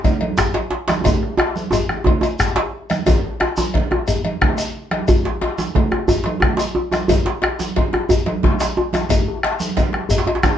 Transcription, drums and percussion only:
0.04 bombo low, cowbell, low conga, shekere
0.21 cowbell, djembe slap, high conga
0.38 bombo rim, djembe slap, high conga, djembe bass, shekere
0.54 bombo rim, cowbell, djembe slap, djembe tone
0.71 djembe slap
0.88 bombo rim, cowbell, djembe slap, high conga, shekere
0.90 djembe slap
1.04 bombo low, cowbell, djembe tone, high conga, low conga, djembe bass, shekere
1.23 bombo rim, djembe tone, high conga
1.37 bombo rim, cowbell, djembe slap, djembe tone
1.56 high conga, shekere
1.71 cowbell, djembe tone, high conga, djembe bass, shekere
1.89 bombo rim, djembe slap, djembe tone, high conga
2.04 bombo low, cowbell, djembe tone, low conga
2.21 bombo rim, cowbell, djembe tone, shekere
2.39 bombo rim, djembe slap, djembe bass, shekere
2.56 cowbell, djembe slap, djembe tone
2.73 djembe slap
2.90 bombo rim, cowbell, high conga, shekere
3.06 bombo low, cowbell, djembe tone, djembe bass, low conga, shekere
3.24 djembe tone
3.40 bombo rim, cowbell, djembe slap, djembe tone
3.57 bombo rim, djembe tone, high conga, shekere
3.74 bombo rim, bombo low, cowbell, high conga, low conga
3.91 bombo rim, djembe slap, djembe tone
4.08 bombo rim, cowbell, high conga, djembe bass, shekere
4.25 cowbell, high conga
4.41 bombo rim, bombo low, djembe slap, low conga
4.57 bombo rim, cowbell, djembe tone, shekere
4.74 djembe slap
4.91 bombo rim, cowbell, djembe slap, high conga
5.08 bombo low, cowbell, low conga, djembe bass, shekere
5.25 djembe slap, djembe tone
5.41 cowbell, djembe slap, djembe tone
5.58 bombo rim, djembe slap, high conga, shekere
5.75 bombo rim, bombo low, cowbell, high conga, djembe tone, low conga
5.91 bombo rim, djembe slap, djembe tone
6.08 bombo rim, cowbell, high conga, djembe bass, shekere
6.24 cowbell, djembe slap, high conga
6.40 bombo rim, bombo low, djembe slap, djembe tone, low conga
6.57 bombo rim, cowbell, djembe slap, djembe tone, shekere
6.75 djembe slap, djembe tone
6.92 bombo rim, cowbell, djembe slap, djembe tone, high conga, shekere
7.08 bombo low, cowbell, djembe bass, low conga, shekere
7.25 djembe slap, djembe tone
7.42 bombo rim, cowbell, djembe slap, djembe tone
7.59 bombo rim, djembe slap, high conga, shekere
7.76 bombo rim, bombo low, cowbell, high conga, djembe tone, low conga
7.93 bombo rim, djembe slap, djembe tone
8.09 bombo rim, cowbell, high conga, djembe bass, shekere
8.26 cowbell, djembe slap, high conga
8.43 bombo low, djembe slap, djembe tone, low conga
8.60 bombo rim, cowbell, djembe slap, djembe tone, shekere
8.77 djembe slap, djembe tone
8.93 bombo rim, cowbell, djembe slap, high conga, djembe tone, shekere
9.09 bombo rim, bombo low, cowbell, low conga, djembe bass, shekere
9.28 djembe tone
9.43 bombo rim, cowbell, djembe slap
9.60 high conga, shekere
9.77 bombo rim, bombo low, cowbell, djembe slap, low conga, shekere
9.93 bombo rim, djembe slap, djembe tone
10.09 cowbell, djembe bass, shekere
10.18 djembe slap
10.27 cowbell, djembe tone
10.35 djembe slap
10.43 bombo rim, bombo low, djembe slap, low conga, shekere

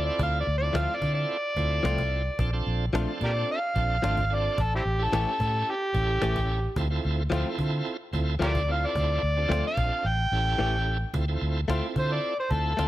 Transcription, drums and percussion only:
0.19 cajon bass
0.47 cajon slap
0.75 cajon slap
0.89 cajon slap
1.02 cajon bass
1.30 cajon slap
1.57 cajon bass
1.85 cajon slap
1.98 cajon bass
2.26 cajon slap
2.39 cajon bass
2.54 cajon slap
2.67 cajon slap
2.81 cajon slap
2.95 cajon slap
3.21 cajon bass
3.49 cajon slap
3.76 cajon bass
4.04 cajon slap
4.17 cajon bass
4.31 cajon slap
4.58 cajon bass
4.72 cajon slap
4.85 cajon slap
5.13 cajon slap
5.27 cajon slap
5.40 cajon bass
5.68 cajon slap
5.95 cajon bass
6.09 cajon slap
6.22 cajon slap
6.36 cajon bass
6.49 cajon slap
6.63 cajon slap
6.76 cajon bass
7.04 cajon slap
7.18 cajon slap
7.32 cajon slap
7.59 cajon bass
7.87 cajon slap
8.13 cajon bass
8.42 cajon slap
8.55 cajon bass
8.69 cajon slap
8.96 cajon bass
9.10 cajon slap
9.24 cajon slap
9.52 cajon slap
9.77 cajon bass
10.05 cajon slap
10.33 cajon slap
10.47 cajon slap
10.74 cajon slap
11.01 cajon slap
11.14 cajon bass
11.42 cajon slap
11.70 cajon slap
11.96 cajon bass
12.24 cajon slap
12.38 cajon slap
12.51 cajon bass
12.65 cajon slap
12.79 cajon slap

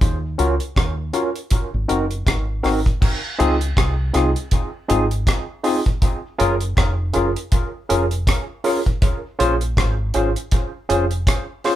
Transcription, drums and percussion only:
0.01 kick, closed hi-hat
0.39 closed hi-hat
0.60 closed hi-hat
0.76 kick, cross-stick, closed hi-hat
1.14 closed hi-hat
1.36 closed hi-hat
1.50 kick, closed hi-hat
1.89 closed hi-hat
2.11 closed hi-hat
2.27 kick, cross-stick, closed hi-hat
2.64 cross-stick, open hi-hat
2.86 kick, closed hi-hat
3.02 kick, crash
3.40 closed hi-hat
3.61 closed hi-hat
3.77 kick, cross-stick, closed hi-hat
4.14 cross-stick, closed hi-hat
4.36 closed hi-hat
4.51 kick, closed hi-hat
4.90 closed hi-hat
5.11 closed hi-hat
5.27 kick, cross-stick, closed hi-hat
5.64 open hi-hat
5.86 kick, closed hi-hat
6.02 kick, closed hi-hat
6.40 closed hi-hat
6.61 closed hi-hat
6.77 kick, cross-stick, closed hi-hat
7.14 closed hi-hat
7.36 closed hi-hat
7.52 kick, closed hi-hat
7.90 closed hi-hat
8.11 closed hi-hat
8.27 kick, cross-stick, closed hi-hat
8.64 open hi-hat
8.86 kick, closed hi-hat
9.02 kick, closed hi-hat
9.40 closed hi-hat
9.61 closed hi-hat
9.77 kick, cross-stick, closed hi-hat
10.14 closed hi-hat
10.36 closed hi-hat
10.52 kick, closed hi-hat
10.90 closed hi-hat
11.11 closed hi-hat
11.27 kick, cross-stick, closed hi-hat
11.64 cross-stick, open hi-hat

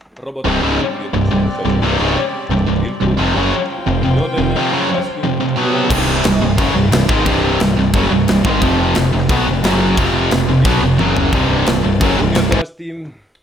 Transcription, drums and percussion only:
5.90 kick, crash
6.24 snare, crash
6.58 kick, crash
6.92 snare, crash
7.09 kick
7.26 kick, crash
7.60 snare, crash
7.94 kick, crash
8.28 snare, crash
8.45 kick
8.62 kick, crash
8.95 snare, crash
9.29 kick, crash
9.64 snare, crash
9.97 kick, crash
10.31 snare, crash
10.65 kick, crash
10.99 high tom
11.17 floor tom
11.33 kick, crash
11.66 snare, crash
12.01 kick, crash
12.35 snare, crash
12.52 kick

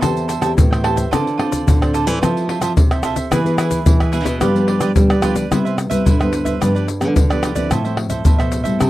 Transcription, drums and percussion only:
0.02 pandeiro, tamborim, shaker, surdo
0.17 pandeiro, shaker
0.29 pandeiro, shaker
0.42 pandeiro, tamborim, shaker
0.58 pandeiro, shaker, surdo
0.73 pandeiro, tamborim, shaker
0.84 pandeiro, tamborim
0.97 pandeiro, shaker, surdo
1.13 pandeiro, tamborim, shaker, surdo
1.27 pandeiro, shaker
1.39 pandeiro, tamborim
1.52 pandeiro, shaker, surdo
1.68 pandeiro, shaker, surdo
1.82 pandeiro, tamborim, shaker, surdo
1.94 pandeiro, shaker
2.08 pandeiro, shaker, surdo
2.23 pandeiro, tamborim, shaker, surdo
2.37 pandeiro, shaker
2.49 pandeiro
2.62 pandeiro, tamborim, shaker
2.77 pandeiro, shaker, surdo
2.91 pandeiro, tamborim, shaker
3.03 pandeiro, tamborim, shaker, surdo
3.16 pandeiro, shaker, surdo
3.32 pandeiro, tamborim, shaker, surdo
3.46 pandeiro, shaker
3.58 pandeiro, tamborim, shaker
3.71 pandeiro, shaker, surdo
3.86 pandeiro, shaker, surdo
4.00 pandeiro, tamborim, shaker, surdo
4.13 pandeiro, shaker
4.26 pandeiro, shaker, surdo
4.41 pandeiro, tamborim, shaker, surdo
4.56 pandeiro, shaker
4.68 pandeiro
4.81 pandeiro, tamborim, shaker
4.96 pandeiro, shaker, surdo
5.10 pandeiro, tamborim, shaker
5.22 pandeiro, tamborim, shaker, surdo
5.36 pandeiro, shaker, surdo
5.52 pandeiro, tamborim, shaker, surdo
5.66 pandeiro, shaker
5.78 pandeiro, tamborim, shaker
5.91 pandeiro, shaker, surdo
6.06 pandeiro, shaker, surdo
6.21 pandeiro, tamborim, shaker, surdo
6.33 pandeiro, shaker
6.46 pandeiro, shaker, surdo
6.62 pandeiro, tamborim, shaker, surdo
6.76 pandeiro, shaker
6.88 pandeiro, shaker
7.01 pandeiro, tamborim, shaker
7.16 pandeiro, shaker, surdo
7.31 pandeiro, tamborim, shaker
7.43 pandeiro, tamborim, shaker, surdo
7.56 pandeiro, shaker, surdo
7.71 pandeiro, tamborim, shaker, surdo
7.85 pandeiro, shaker
7.97 pandeiro, tamborim
8.10 pandeiro, shaker, surdo
8.25 pandeiro, shaker, surdo
8.40 pandeiro, tamborim, shaker, surdo
8.52 pandeiro, shaker
8.65 pandeiro, shaker, surdo
8.81 pandeiro, tamborim, shaker, surdo

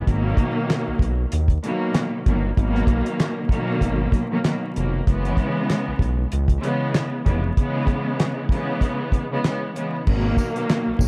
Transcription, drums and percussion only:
0.07 kick, closed hi-hat
0.37 kick, closed hi-hat
0.70 snare, clap, closed hi-hat
0.99 kick, closed hi-hat
1.32 closed hi-hat
1.48 kick, closed hi-hat
1.64 closed hi-hat
1.95 snare, clap, closed hi-hat
2.26 kick, closed hi-hat
2.57 kick, closed hi-hat
2.75 snare
2.87 kick, closed hi-hat
3.06 closed hi-hat
3.20 snare, clap, closed hi-hat
3.49 kick, closed hi-hat
3.81 kick, closed hi-hat
4.12 kick, closed hi-hat
4.45 snare, clap, closed hi-hat
4.76 closed hi-hat
5.07 kick, closed hi-hat
5.25 closed hi-hat
5.37 kick, closed hi-hat
5.70 snare, clap, closed hi-hat
5.99 kick, closed hi-hat
6.32 closed hi-hat
6.48 kick, closed hi-hat
6.63 closed hi-hat
6.95 snare, clap, closed hi-hat
7.26 kick, closed hi-hat
7.57 kick, closed hi-hat
7.87 kick, closed hi-hat
8.20 snare, clap, closed hi-hat
8.49 kick, closed hi-hat
8.81 kick, closed hi-hat
9.12 kick, closed hi-hat
9.45 snare, clap, closed hi-hat
9.76 closed hi-hat
10.07 kick, crash
10.37 kick, closed hi-hat, tambourine
10.56 closed hi-hat
10.70 snare, clap, closed hi-hat
10.99 kick, open hi-hat, tambourine

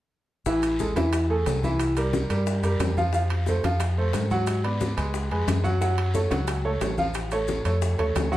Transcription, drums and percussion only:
0.46 high bongo, high conga, long guiro, maracas
0.63 high bongo, high conga, high timbale, maracas
0.79 high bongo, high conga, short guiro, maracas
0.96 high bongo, high conga, high timbale, short guiro, maracas
1.13 high bongo, high conga, high timbale, long guiro, maracas
1.30 high conga
1.46 high bongo, low bongo, high conga, high timbale, low timbale, short guiro, maracas
1.63 high bongo, high conga, short guiro, maracas
1.79 high bongo, high conga, high timbale, long guiro, maracas
1.97 high bongo, high conga, high timbale, maracas
2.13 high bongo, high conga, short guiro, maracas
2.30 high conga, high timbale, short guiro, maracas
2.47 high bongo, high conga, long guiro, maracas
2.63 high bongo, high conga, high timbale, maracas
2.80 high bongo, low bongo, high conga, high timbale, low timbale, short guiro, maracas
2.97 high bongo, high conga, short guiro, maracas
3.13 high bongo, high conga, long guiro, maracas
3.30 high bongo, high conga, high timbale
3.46 high bongo, high conga, short guiro, maracas
3.63 high bongo, high conga, high timbale, short guiro, maracas
3.80 high bongo, high conga, high timbale, long guiro, maracas
3.98 high conga
4.13 high bongo, low bongo, high conga, high timbale, short guiro, maracas
4.30 high bongo, high conga, short guiro, maracas
4.47 high bongo, high conga, high timbale, long guiro, maracas
4.64 high bongo, high conga, high timbale
4.81 high bongo, high conga, short guiro, maracas
4.97 high conga, high timbale, short guiro, maracas
5.14 high bongo, high conga, long guiro, maracas
5.31 high bongo, high conga, high timbale
5.47 high bongo, low bongo, high conga, high timbale, short guiro, maracas
5.64 high bongo, high conga, short guiro, maracas
5.81 high bongo, high conga, long guiro, maracas
5.98 high bongo, high conga, high timbale
6.14 high bongo, high conga, short guiro, maracas
6.31 high bongo, high conga, high timbale, short guiro, maracas
6.47 high bongo, high conga, high timbale, long guiro, maracas
6.64 high conga
6.81 high bongo, low bongo, high conga, high timbale, low timbale, short guiro, maracas
6.98 high bongo, high conga, short guiro, maracas
7.14 high bongo, high timbale, long guiro, maracas
7.31 high bongo, high conga, high timbale, maracas
7.48 high bongo, high conga, short guiro, maracas
7.65 high conga, high timbale, short guiro, maracas
7.82 high bongo, high conga, long guiro, maracas
7.99 high bongo, high conga, high timbale
8.15 high bongo, low bongo, high conga, high timbale, low timbale, short guiro, maracas
8.33 high bongo, short guiro, maracas

